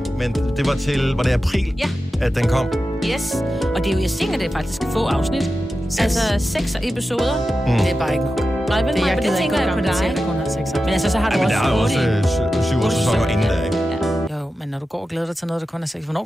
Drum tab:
CC |--------|--------|--------|x-------|
HH |xxxxxxxx|xxxxxxxx|xxxxxxxx|xxxxxxxo|
SD |--o---o-|--o---o-|--o---o-|--o---o-|
BD |-o--oo-o|oo--oo--|-o--oo--|oo--oo--|

CC |--------|--------|
HH |xxxxxxxo|xxxxxxxo|
SD |--o---o-|--o---o-|
BD |-o--oo-o|-o--oo--|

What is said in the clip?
men det var til, var det april, Ja. at den kom? Yes. Og det er jo, jeg tænker, det er faktisk få afsnit. Altså seks episoder. Mm. Det er bare ikke nok. Nej, vel, Det, jeg men det ikke tænker i jeg på dig. serie, der kun har seks afsnit. Men altså, så har du Ja, men også der er også i- øh, sy- syv otte sæsoner inden ja. der, ikke? Jo, men når du går og glæder dig til noget, der kun er seks, hvornår